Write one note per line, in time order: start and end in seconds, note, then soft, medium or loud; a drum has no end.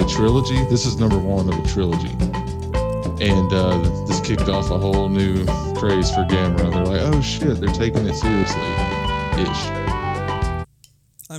0.00 0.30 D2 medium
0.00 1.66 G2 medium
0.00 1.10 G3 medium
0.00 1.63 B3 medium
0.00 0.28 D4 medium
0.00 0.79 B4 loud
0.00 kick medium
0.00 closed hi-hat medium
0.00 high conga loud
0.00 maracas medium
0.16 cross-stick medium
0.16 low agogo medium
0.27 0.76 G1 medium
0.27 1.66 D4 medium
0.27 kick medium
0.27 closed hi-hat soft
0.27 muted conga soft
0.27 maracas medium
0.43 closed hi-hat soft
0.55 1.63 D3 medium
0.55 kick medium
0.55 cross-stick medium
0.55 closed hi-hat medium
0.55 muted conga soft
0.55 low agogo medium
0.55 maracas medium
0.84 1.20 D2 medium
0.84 closed hi-hat soft
0.84 maracas medium
0.98 closed hi-hat medium
1.11 1.63 G3 medium
1.11 kick medium
1.11 cross-stick medium
1.11 closed hi-hat soft
1.11 high conga medium
1.11 low agogo medium
1.11 maracas medium
1.25 1.60 D2 medium
1.38 1.63 B4 medium
1.38 closed hi-hat medium
1.38 maracas medium
1.52 cross-stick medium
1.52 closed hi-hat medium
1.52 low agogo medium
1.65 2.02 E1 loud
1.65 2.72 E3 medium
1.65 2.75 G4 medium
1.65 kick medium
1.65 closed hi-hat soft
1.65 muted conga soft
1.65 maracas medium
1.92 2.73 B3 medium
1.92 cross-stick medium
1.92 closed hi-hat soft
1.92 muted conga soft
1.92 high conga medium
1.92 low agogo medium
1.92 maracas medium
2.07 2.49 B1 medium
2.07 closed hi-hat soft
2.20 2.72 G3 medium
2.20 kick medium
2.20 closed hi-hat soft
2.20 high conga loud
2.20 maracas medium
2.34 cross-stick medium
2.34 low agogo medium
2.47 2.71 E1 medium
2.47 2.73 E4 medium
2.47 closed hi-hat soft
2.47 muted conga soft
2.47 maracas medium
2.62 closed hi-hat soft
2.74 2.98 A1 loud
2.74 3.29 A2 medium
2.74 3.82 A4 medium
2.74 3.26 C5 loud
2.74 kick medium
2.74 cross-stick medium
2.74 closed hi-hat medium
2.74 muted conga soft
2.74 low agogo medium
2.74 maracas medium
3.02 3.46 E2 medium
3.02 3.82 C4 medium
3.02 closed hi-hat soft
3.02 high conga medium
3.02 low conga medium
3.02 maracas medium
3.17 closed hi-hat medium
3.29 3.57 B2 medium
3.29 4.08 B4 medium
3.29 kick medium
3.29 cross-stick medium
3.29 closed hi-hat medium
3.29 high conga medium
3.29 low agogo medium
3.29 maracas medium
3.45 3.79 A1 medium
3.57 3.83 A2 medium
3.57 closed hi-hat medium
3.57 low conga medium
3.57 maracas medium
3.71 cross-stick medium
3.71 closed hi-hat medium
3.71 low agogo medium
3.83 4.20 G1 loud
3.83 6.03 G2 medium
3.83 4.65 D4 medium
3.83 kick medium
3.83 closed hi-hat medium
3.83 muted conga soft
3.83 maracas loud
4.11 6.00 B3 medium
4.11 4.37 A4 medium
4.11 cross-stick medium
4.11 closed hi-hat medium
4.11 muted conga soft
4.11 high conga medium
4.11 low agogo medium
4.11 maracas medium
4.26 4.68 D2 medium
4.26 closed hi-hat medium
4.37 5.46 G3 medium
4.37 5.17 D5 medium
4.37 kick medium
4.37 closed hi-hat medium
4.37 high conga loud
4.37 maracas medium
4.53 cross-stick medium
4.53 low agogo medium
4.66 5.13 G1 medium
4.66 5.76 D4 medium
4.66 kick medium
4.66 closed hi-hat soft
4.66 muted conga soft
4.66 maracas medium
4.81 closed hi-hat soft
4.92 6.00 D3 medium
4.92 kick medium
4.92 cross-stick medium
4.92 closed hi-hat medium
4.92 muted conga soft
4.92 low agogo medium
4.92 maracas medium
5.19 5.65 D2 medium
5.19 closed hi-hat medium
5.19 maracas medium
5.36 closed hi-hat medium
5.47 6.00 G3 medium
5.47 5.62 D5 medium
5.47 kick medium
5.47 cross-stick medium
5.47 closed hi-hat medium
5.47 high conga medium
5.47 low agogo medium
5.47 maracas medium
5.64 5.98 F#1 medium
5.64 5.76 G4 medium
5.75 5.90 B4 medium
5.75 muted nylon-string guitar stroke medium
5.75 closed hi-hat soft
5.75 maracas medium
5.90 6.02 D5 medium
5.90 cross-stick medium
5.90 closed hi-hat medium
5.90 low agogo medium
6.02 6.39 E1 loud
6.02 7.10 E3 medium
6.02 7.11 G4 medium
6.02 6.12 E5 medium
6.02 kick medium
6.02 closed hi-hat soft
6.02 muted conga soft
6.02 maracas medium
6.13 6.22 F#5 loud
6.22 6.31 E5 medium
6.29 7.09 B3 medium
6.29 6.45 D5 loud
6.29 cross-stick medium
6.29 closed hi-hat medium
6.29 muted conga soft
6.29 high conga medium
6.29 low agogo medium
6.29 maracas medium
6.44 6.88 B1 medium
6.44 6.59 C5 medium
6.44 closed hi-hat medium
6.56 7.09 G3 medium
6.56 6.73 B4 loud
6.56 kick medium
6.56 closed hi-hat soft
6.56 high conga loud
6.56 maracas medium
6.72 6.81 E5 medium
6.72 cross-stick medium
6.72 low agogo medium
6.85 7.10 E1 medium
6.85 7.10 E4 medium
6.85 closed hi-hat soft
6.85 muted conga soft
6.85 maracas medium
7.00 closed hi-hat soft
7.11 7.36 A1 loud
7.11 8.19 A2 medium
7.11 8.19 A4 medium
7.11 kick loud
7.11 cross-stick medium
7.11 closed hi-hat soft
7.11 muted conga soft
7.11 low agogo medium
7.11 maracas medium
7.40 7.83 E2 loud
7.40 8.19 C4 medium
7.40 closed hi-hat soft
7.40 high conga medium
7.40 maracas medium
7.55 closed hi-hat medium
7.66 8.18 A3 medium
7.66 kick medium
7.66 cross-stick medium
7.66 closed hi-hat medium
7.66 high conga medium
7.66 low agogo medium
7.66 maracas medium
7.83 8.17 D2 medium
7.95 8.19 E4 medium
7.95 snare soft
7.95 low conga medium
7.95 maracas medium
8.09 floor tom medium
8.09 low agogo medium
8.22 8.59 G1 medium
8.22 10.42 G2 medium
8.22 8.55 D3 medium
8.22 9.32 B3 medium
8.22 8.54 A4 loud
8.22 muted clean electric guitar stroke medium
8.22 kick medium
8.22 crash medium
8.22 muted conga soft
8.22 maracas medium
8.39 maracas soft
8.50 9.06 G3 medium
8.50 9.05 D4 medium
8.50 9.06 B4 loud
8.50 cross-stick medium
8.50 closed hi-hat soft
8.50 low agogo medium
8.50 maracas medium
8.65 8.88 E1 medium
8.65 closed hi-hat medium
8.65 maracas soft
8.77 10.39 G3 medium
8.77 8.85 G5 medium
8.77 kick medium
8.77 closed hi-hat soft
8.77 high conga medium
8.77 maracas medium
8.91 9.27 D2 medium
8.91 8.99 B4 medium
8.91 cross-stick medium
8.91 low agogo medium
8.91 maracas soft
9.04 9.38 G3 medium
9.04 9.38 B4 loud
9.04 9.12 B5 medium
9.04 kick medium
9.04 closed hi-hat soft
9.04 maracas medium
9.19 closed hi-hat soft
9.32 9.56 D2 loud
9.32 9.40 B4 medium
9.32 kick medium
9.32 cross-stick medium
9.32 closed hi-hat soft
9.32 muted conga soft
9.32 high conga medium
9.32 low agogo medium
9.32 maracas medium
9.36 9.66 D3 medium
9.36 9.66 G4 medium
9.48 9.54 B5 medium
9.60 9.96 G1 medium
9.60 9.93 C3 medium
9.60 10.39 D3 medium
9.60 9.93 E4 medium
9.60 closed hi-hat soft
9.60 muted conga soft
9.60 maracas medium
9.75 9.81 B4 medium
9.75 closed hi-hat soft
9.87 10.42 D4 medium
9.87 9.95 B5 medium
9.87 kick medium
9.87 cross-stick medium
9.87 closed hi-hat soft
9.87 high conga medium
9.87 low agogo medium
9.87 maracas medium
9.92 10.19 D3 medium
9.92 10.20 F#4 medium
10.02 10.36 F#1 medium
10.02 10.09 G5 medium
10.14 10.65 E3 medium
10.14 10.40 B3 medium
10.14 10.22 B4 medium
10.14 closed hi-hat soft
10.14 maracas medium
10.19 10.65 G4 medium
10.28 10.36 B5 medium
10.28 cross-stick medium
10.28 closed hi-hat soft
10.28 low agogo medium
10.42 10.65 E1 medium
10.42 10.65 E3 medium
10.42 10.65 B3 medium
10.42 kick medium
10.42 closed hi-hat soft
10.42 muted conga soft
10.42 maracas loud
10.59 maracas soft